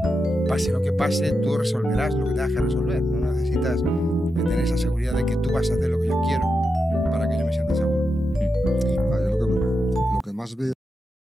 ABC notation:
X:1
M:4/4
L:1/16
Q:"Swing 16ths" 1/4=94
K:Em
V:1 name="Vibraphone"
(3d2 c2 A2 B2 c2 B2 A2 G2 F2- | F8 z8 | z2 A4 a2 g f e4 d2 | c2 z2 d B c4 A4 a2 |]
V:2 name="Tine electric piano"
[G,DFA]4 z2 [F,G,DFA]3 z2 [G,DAf]3 z2 | [D,B,^CA]4 z2 [D,B,CA]2 [=F,DE^G]2 z [F,DEAB]3 z2 | [A,CGB]4 z2 [A,CGd]3 z2 [A,CGd]3 z2 | [F,CE_Bc]4 z2 [F,CEd]3 z2 [F,CEA=B]3 z2 |]
V:3 name="Fingered electric bass" clef=bass
E,,4 F,,2 G,,2 A,,4 C,,4 | B,,,4 ^C,,2 D,,2 E,,4 _B,,,4 | A,,,4 E,,4 E,,4 _E,,4 | D,,4 A,,,2 B,,,2 A,,,4 B,,,4 |]